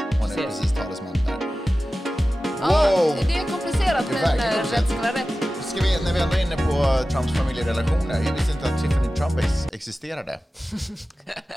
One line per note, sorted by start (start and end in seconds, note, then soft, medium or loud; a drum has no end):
0.00 1.37 A#3 medium
0.00 0.20 C#4 medium
0.00 5.77 C#4 medium
0.00 0.20 D#4 medium
0.00 1.37 D#4 medium
0.00 0.20 F#4 medium
0.00 1.37 F#4 medium
0.00 0.20 C#5 medium
0.00 5.77 C#5 medium
0.00 riser medium
0.12 kick loud
0.12 snare medium
0.37 0.59 C#4 medium
0.37 0.59 D#4 medium
0.37 0.59 F#4 medium
0.37 0.59 G#4 loud
0.63 kick loud
0.63 snare medium
0.76 1.05 C#4 medium
0.76 1.05 D#4 medium
0.76 1.05 F#4 medium
0.76 1.05 A#4 loud
1.15 kick loud
1.15 snare medium
1.28 1.39 C#4 medium
1.28 1.41 D#4 medium
1.28 1.41 F#4 medium
1.28 1.40 A#4 loud
1.41 5.77 A#3 medium
1.41 1.92 C#4 medium
1.41 1.93 F4 medium
1.41 5.77 F4 medium
1.41 5.77 G#4 medium
1.41 1.93 G#4 medium
1.41 1.93 A#4 loud
1.67 kick loud
1.67 snare medium
1.67 shaker medium
1.80 closed hi-hat medium
1.80 shaker medium
1.93 snare medium
1.93 open hi-hat medium
1.93 shaker soft
2.05 2.27 C#4 medium
2.05 2.27 F4 medium
2.05 2.27 G#4 medium
2.05 2.27 A#4 loud
2.05 closed hi-hat medium
2.05 shaker medium
2.18 kick loud
2.18 snare medium
2.18 shaker medium
2.32 closed hi-hat medium
2.32 shaker soft
2.44 2.66 C#4 medium
2.44 2.66 F4 medium
2.44 2.66 G#4 medium
2.44 2.66 A#4 loud
2.44 snare medium
2.44 open hi-hat medium
2.44 shaker medium
2.57 closed hi-hat medium
2.57 shaker medium
2.70 kick loud
2.70 snare medium
2.70 shaker medium
2.83 3.11 C#4 medium
2.83 3.11 F4 medium
2.83 3.11 G#4 medium
2.83 3.12 A#4 loud
2.83 closed hi-hat soft
2.83 shaker soft
2.96 snare medium
2.96 open hi-hat medium
2.96 shaker medium
3.09 closed hi-hat medium
3.09 shaker medium
3.22 kick loud
3.22 snare medium
3.22 shaker medium
3.35 3.56 C#4 medium
3.35 3.56 F4 medium
3.35 3.56 G#4 medium
3.35 3.56 A#4 medium
3.35 closed hi-hat soft
3.35 shaker soft
3.47 snare loud
3.47 open hi-hat medium
3.47 shaker medium
3.61 closed hi-hat medium
3.61 shaker medium
3.73 3.95 C#4 medium
3.73 3.95 F4 medium
3.73 3.95 G#4 medium
3.73 3.95 A#4 loud
3.73 kick loud
3.73 snare loud
3.73 shaker medium
3.87 snare loud
3.87 closed hi-hat medium
3.87 shaker medium
3.99 snare loud
3.99 open hi-hat medium
3.99 shaker soft
4.12 4.34 C#4 medium
4.12 4.34 F4 medium
4.12 4.34 G#4 medium
4.12 4.34 C#5 medium
4.12 snare loud
4.12 closed hi-hat medium
4.12 shaker medium
4.25 kick loud
4.25 snare loud
4.25 shaker medium
4.38 snare loud
4.38 closed hi-hat medium
4.38 shaker medium
4.51 4.72 C#4 medium
4.51 4.72 F4 medium
4.51 4.73 G#4 medium
4.51 4.73 C#5 loud
4.51 snare loud
4.51 open hi-hat medium
4.51 shaker medium
4.64 snare loud
4.64 closed hi-hat medium
4.64 shaker medium
4.77 kick loud
4.77 snare loud
4.77 shaker medium
4.90 5.18 C#4 medium
4.90 5.18 F4 medium
4.90 5.18 G#4 medium
4.90 5.18 A#4 loud
4.90 snare loud
4.90 closed hi-hat soft
4.90 shaker soft
5.03 snare loud
5.03 open hi-hat medium
5.03 shaker medium
5.16 snare loud
5.16 closed hi-hat medium
5.16 shaker medium
5.29 snare loud
5.29 shaker medium
5.41 5.63 C#4 medium
5.41 5.63 F4 medium
5.41 5.63 G#4 medium
5.41 5.63 A#4 medium
5.41 snare loud
5.41 closed hi-hat soft
5.41 shaker soft
5.54 open hi-hat medium
5.54 shaker medium
5.68 closed hi-hat medium
5.68 shaker medium
5.80 9.65 D#3 medium
5.80 9.65 F#3 medium
5.80 9.69 A#3 medium
5.80 6.02 C#4 medium
5.80 9.65 C#4 medium
5.80 6.02 D#4 medium
5.80 9.65 F#4 medium
5.80 6.02 F#4 medium
5.80 6.02 A#4 medium
5.80 6.02 C#5 loud
5.80 kick loud
5.80 crash loud
5.80 impact medium
5.80 shaker medium
5.94 closed hi-hat medium
5.94 shaker medium
6.06 6.25 D#2 medium
6.06 open hi-hat medium
6.06 shaker soft
6.19 6.40 C#4 medium
6.19 6.41 D#4 medium
6.19 6.41 F#4 medium
6.19 6.41 A#4 medium
6.19 6.41 C#5 loud
6.19 closed hi-hat medium
6.19 shaker medium
6.32 kick loud
6.32 snare loud
6.32 clap loud
6.32 shaker medium
6.45 closed hi-hat medium
6.45 shaker medium
6.58 6.95 D#2 medium
6.58 6.72 C#4 medium
6.58 6.72 D#4 medium
6.58 6.72 F#4 medium
6.58 6.72 A#4 medium
6.58 6.72 C#5 loud
6.58 open hi-hat medium
6.58 shaker medium
6.71 closed hi-hat medium
6.71 shaker medium
6.84 7.12 C#4 medium
6.84 7.12 D#4 medium
6.84 7.12 F#4 medium
6.84 7.12 A#4 medium
6.84 7.12 C#5 medium
6.84 kick loud
6.84 shaker medium
6.97 closed hi-hat soft
6.97 shaker soft
7.10 7.47 D#2 medium
7.10 open hi-hat medium
7.10 shaker medium
7.23 closed hi-hat medium
7.23 shaker medium
7.35 7.64 C#4 medium
7.35 7.64 D#4 medium
7.35 7.64 F#4 medium
7.35 7.64 A#4 medium
7.35 7.64 C#5 loud
7.35 kick loud
7.35 snare medium
7.35 clap loud
7.35 shaker medium
7.49 closed hi-hat soft
7.49 shaker soft
7.61 7.99 D#2 medium
7.61 open hi-hat medium
7.61 shaker medium
7.75 closed hi-hat medium
7.75 shaker medium
7.87 8.08 C#4 medium
7.87 8.09 D#4 medium
7.87 8.09 F#4 medium
7.87 8.09 A#4 medium
7.87 8.09 C#5 loud
7.87 kick loud
7.87 shaker medium
8.01 closed hi-hat medium
8.01 shaker medium
8.13 8.32 D#2 medium
8.13 open hi-hat medium
8.13 shaker medium
8.26 8.47 C#4 medium
8.26 8.47 D#4 medium
8.26 8.47 F#4 medium
8.26 8.48 A#4 medium
8.26 8.48 C#5 loud
8.26 closed hi-hat medium
8.26 shaker medium
8.39 kick loud
8.39 snare loud
8.39 clap loud
8.39 shaker loud
8.52 closed hi-hat medium
8.52 shaker medium
8.65 9.02 D#2 medium
8.65 8.79 C#4 medium
8.65 8.79 D#4 medium
8.65 8.79 F#4 medium
8.65 8.79 A#4 medium
8.65 8.79 C#5 loud
8.65 open hi-hat medium
8.65 shaker medium
8.78 closed hi-hat medium
8.78 shaker medium
8.91 9.19 C#4 medium
8.91 9.19 D#4 medium
8.91 9.19 F#4 medium
8.91 9.19 A#4 medium
8.91 9.19 C#5 loud
8.91 kick loud
8.91 shaker medium
9.04 closed hi-hat soft
9.04 shaker soft
9.17 9.69 D#2 medium
9.17 open hi-hat medium
9.17 shaker medium
9.30 closed hi-hat medium
9.30 shaker medium
9.43 9.67 C#4 medium
9.43 9.68 D#4 medium
9.43 9.69 F#4 medium
9.43 9.68 A#4 medium
9.43 9.68 C#5 medium
9.43 kick loud
9.43 snare loud
9.43 clap loud
9.43 shaker medium
9.55 closed hi-hat soft
9.55 shaker soft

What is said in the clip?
Hon är Precis. precis talesman där. Ja, Wow! det är komplicerat, Det är men eh, komplicerat. rätt ska vara rätt. Ska vi, när vi ändå är inne på Trumps familjerelationer, jag visste inte att Tiffany Trump ex existerade.